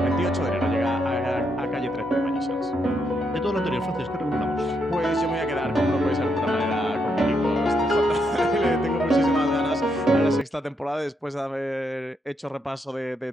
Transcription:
Already playing: F#1 F#2 F#5
0.00 D5
0.11 B5
0.24 D5
0.36 F#4
0.48 D5
0.61 F#2 F#5
0.74 C#5
0.87 A#5
0.99 C#5
1.11 F#4
1.25 C#5
1.36 B1 D4
1.49 F#4
1.63 B4
1.75 F#5
1.86 B4
1.99 B5
2.11 C#4 F#6
2.24 B5
2.36 F#5
2.49 B4
2.61 F#4
2.73 F#2
2.84 D2 B3
2.98 F#4
3.10 B4
3.21 F#5
3.34 B4
3.46 B5
3.56 F#3 F#6
3.70 B5
3.82 F#5
3.95 B4
4.08 F#4
4.20 D3
4.32 D2 F#4
4.45 F#4
4.57 A4
4.69 F#5
4.81 A4
4.93 A5
5.04 E4 F#6
5.17 A5
5.29 F#5
5.41 A4
5.52 F#4
5.65 A2
5.75 F#2 D4
5.88 F#4
6.00 A4
6.12 F#5
6.24 A4
6.37 A5
6.47 A3 F#6
6.60 A5
6.71 F#5
6.84 A4
6.95 F#4
7.08 F#3
7.18 D2 D4
7.32 G#4
7.44 A#4
7.56 F5
7.66 F4 G#5
7.79 A#5
7.90 G#4 F6
8.03 A#5
8.16 G#5
8.27 F5
8.38 F4 A#4
8.52 G#4
8.63 D#2 F#4
8.76 F#4
8.89 A#4
9.00 D#5
9.10 C#4 F#5
9.24 A#5
9.34 D#4 D#6
9.47 A#5
9.59 F#5
9.71 D#5
9.82 A#3 A#4
9.96 F#4
10.07 G#2 C#4
10.20 G#4
10.32 B4

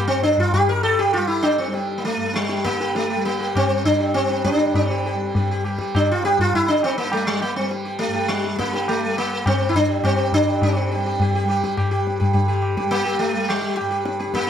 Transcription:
Already playing: G2 D3 G3
0.08 C4
0.17 G2
0.23 D4, tabla te
0.38 F4, tabla ge
0.53 G4, tabla tin, tabla ge
0.67 D3 A#4
0.83 A4, tabla na
0.99 G4
1.13 F4, tabla na
1.17 G3
1.27 E4
1.43 D4, tabla na
1.58 C4
1.66 G3
1.74 G4, tabla te
1.98 A#3
2.04 A3, tabla te
2.16 G2
2.34 G3, tabla te
2.49 G4, tabla te
2.64 D3 A#3, tabla ke
2.80 G4, tabla te
2.95 A3, tabla te
3.10 G4
3.15 G3
3.25 A#3, tabla te
3.40 G4
3.55 C4, tabla na, tabla ge
3.66 G3
3.85 D4, tabla ge
4.00 G4
4.14 G2 C4, tabla te
4.30 G4, tabla te
4.44 D4, tabla ke
4.59 G4, tabla te
4.66 D3
4.74 C4, tabla tin, tabla ge
4.91 G4
5.06 G4
5.14 G3
5.35 G4, tabla tin, tabla ge
5.51 G4
5.65 G3 G4, tabla na
5.79 G4, tabla ke
5.95 D4, tabla na, tabla ge
6.11 G2 F4
6.24 G4, tabla te
6.39 F4, tabla ge
6.54 E4, tabla tin, tabla ge
6.62 D3
6.68 D4
6.83 C4, tabla na
6.98 A#3
7.11 G3 A3, tabla na
7.27 G3
7.42 A#3, tabla na
7.56 G3 C4
7.71 G4, tabla te
7.85 G4
7.99 A3, tabla te
8.07 G2
8.15 G4
8.28 G3, tabla te
8.44 tabla te
8.56 D3 A#3, tabla ke
8.73 G4, tabla te
8.88 A3, tabla na
9.04 G3
9.17 A#3, tabla na
9.46 C4, tabla na, tabla ge
9.52 G3
9.69 E4
9.74 D4, tabla ge
9.89 G4
9.99 G2
10.04 C4, tabla na, tabla ge
10.18 G4
10.32 D4, tabla ge
10.47 D3 G4
10.62 C4, tabla tin, tabla ge
10.77 G4
10.92 G3 G4
11.06 G4
11.20 G4, tabla tin, tabla ge
11.35 G4
11.44 G3
11.49 G4, tabla na
11.64 G4, tabla ke
11.77 G4, tabla na, tabla ge
11.90 G2 G4
12.07 tabla te
12.20 G4, tabla ge
12.33 G4, tabla tin, tabla ge
12.38 D3
12.48 G4
12.62 tabla na
12.77 G4, tabla ke
12.85 G3
12.91 A#3, tabla na
13.06 G4
13.19 A3, tabla na
13.33 G3 G4
13.49 G3, tabla na
13.62 G4
13.77 G2 G4, tabla na
13.91 G4
14.05 G4, tabla te
14.19 G4, tabla te
14.27 D3
14.34 A#3, tabla ke

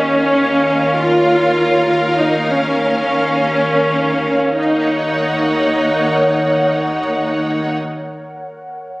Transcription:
Already playing: D#2 C#4 A#4 C#5 F5
0.99 F4
2.18 D#4 D#5
2.48 C#4
4.58 D#2 D#4 A#4 C#5 F#5

